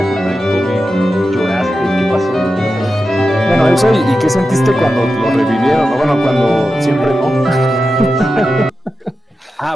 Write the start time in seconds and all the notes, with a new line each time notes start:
Already playing: G2 E4 F#5
0.04 E5
0.15 F#2 D4 E5
0.28 A4
0.40 G2 B4 D5
0.50 A4
0.63 A2 D4 B4
0.76 D5
0.87 F#2 A4 C5
1.01 D4
1.12 G2 B4 D5
1.24 A4
1.36 F#2 D4 D5
1.49 A4
1.59 E2 G4 C5
1.73 G4
1.84 F#2 A4 D5
1.98 G4
2.09 G2 E4 C5
2.21 E5
2.33 F#2 F#4 D#5
2.45 A4
2.56 A2 B4 F#5
2.69 A4
2.80 G#2 D#4 D#5
2.92 D#5
3.05 G2 E4 E5
3.17 G4
3.28 A2 A4 D5
3.41 G4
3.52 C3 B3
3.64 G5
3.76 B2 G4 C5
3.88 B4
4.00 A2 B4 G5
4.14 G4
4.26 B2 B3
4.38 B4
4.50 C3 E4 C5
4.62 E4
4.73 A2 F#4 D5
4.85 E4
4.98 B2 C4
5.10 C5
5.23 C#3 E5
5.36 E4
5.47 A#2 F#4 G5
5.59 E4
5.72 C#3 A#3
5.86 A#4
5.97 D3 D4 D5
6.10 G4
6.23 C3 A4
6.36 G4
6.47 E3 D4
6.59 D5
6.71 D3 A4
6.85 F#4
6.96 B2 G4 D5
7.10 F#4
7.22 C3 D4
7.35 D5
7.43 C4 E4 G4 E5
7.47 C3
7.71 B2
7.95 C3
8.16 A3 D4 F#4 F#5
8.20 D3 F#4
8.44 C3 E5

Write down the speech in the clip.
a comprar el cómic, lloraste, ¿qué pasó? Yo quiero saber qué sintieron. Bueno, eso, ¿y, y qué sentiste cuando lo revivieron? O bueno, cuando siempre no. Ah,